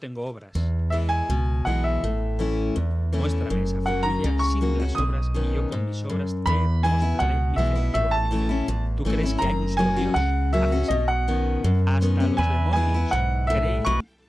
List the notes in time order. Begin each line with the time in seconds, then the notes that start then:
0.55 E2
0.90 E3 G#3 B3 E4 E5
1.09 G#5
1.29 C#2 B2
1.65 B1 E3 G#3 B3 E4 F#5
1.84 E5
2.03 A1 A2
2.39 E3 A3 C#4 E4
2.76 E2
3.13 E3 A3 C#4 E4
3.50 F#1 F#2
3.86 F#3 A#3 C#4 F#4 F#5
4.03 A#5
4.24 C#2 C#3
4.39 C#6
4.61 F#3 A#3 C#4 F#4
4.80 C#4 F#4
4.95 B1 B2 D#6
5.34 B2 D#3 B3 C#4
5.72 G#2
6.09 F#2
6.46 E2 B5
6.83 E3 G#3 B3 E4 G#5
7.02 B3 E4
7.19 C#2 B2 F#5
7.56 B1 E3 G#3 B3 E4 E5
7.75 B3 E4
7.94 A1 A2 E5
8.11 A5
8.31 E3 A3 C#4 E4
8.49 C#4 E4
8.68 A1 E2
9.05 G#1 E3 A3 C#4 E4
9.23 C#4 E4
9.39 F#1 F#2 A#5
9.77 F#3 A#3 C#4 F#4 G#5
9.96 C#4 F#4
10.14 C#2 C#3 F#5
10.53 F#3 A#3 C#4 F#4 E5
10.72 C#4 F#4
10.88 B1 B2 D#5
11.08 F#5
11.28 B2 D#3 B3 C#4
11.64 F#2
12.01 B2 D#3 B3 C#4
12.20 B3 C#4
12.37 E2 B4 E5 G#5
12.73 E3 G#3 G#5
12.77 B3 E4
12.94 B3 E4
13.11 B1 G#2 F#5
13.47 A2 E5
13.85 B1 B2 B4 D#5 C#6